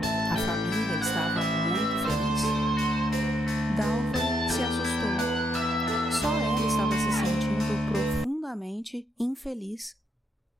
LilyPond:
<<
  \new Staff \with { instrumentName = "Lead electric guitar" } { \time 6/8 \key d \mixolydian \tempo 4. = 58 a''8 g''4 fis''8 e''4 | c''4. r4. | a''8 g''4 fis''8 e''4 | c''4. r4. | }
  \new Staff \with { instrumentName = "Felt piano" } { \time 6/8 \key d \mixolydian e''8 a'4 c''4 b'8 | d''8 a'4 c''4 b'8 | e''8 a'4 b'4 a'8 | d''8 a'4 c''4 b'8 | }
  \new Staff \with { instrumentName = "Clean electric guitar" } { \time 6/8 \key d \mixolydian a,8 g8 e'8 c'8 g8 c'8 | d8 a8 fis'8 c'8 a8 c'8 | e,8 g8 e'8 d'8 g8 d'8 | d8 a8 fis'8 c'8 a8 c'8 | }
  \new Staff \with { instrumentName = "Fingered electric bass" } { \clef bass \time 6/8 \key d \mixolydian a,,2. | d,2. | e,2. | d,2. | }
  \new DrumStaff \with { instrumentName = "Drums" } \drummode { \time 6/8 hh8 hh8 hh8 hh8 hh8 hh8 | hh8 hh8 hh8 hh8 hh8 hh8 | hh8 hh8 hh8 hh8 hh8 hh8 | hh8 hh8 hh8 hh8 hh8 hh8 | }
>>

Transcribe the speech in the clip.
A família estava muito feliz. Dalva se assustou. Só ela estava se sentindo profundamente infeliz.